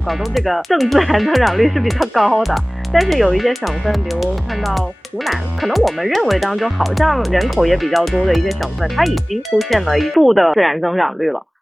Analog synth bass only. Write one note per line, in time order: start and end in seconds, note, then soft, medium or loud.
0.00 0.35 B1 loud
0.92 1.18 E2 medium
1.47 1.88 F#2 medium
2.46 2.55 A1 medium
2.57 3.14 B1 loud
3.14 3.38 A#1 loud
3.67 3.81 B1 loud
3.83 4.21 D2 loud
4.22 4.75 B1 loud
5.33 5.58 E2 medium
6.70 6.96 F#2 medium
6.97 7.78 B1 loud
8.08 8.21 B1 medium
8.23 8.61 D2 loud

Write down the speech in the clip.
广东这个正自然增长率是比较高的，但是有一些省份，比如看到湖南，可能我们认为当中好像人口也比较多的一些省份，它已经出现了负的自然增长率了。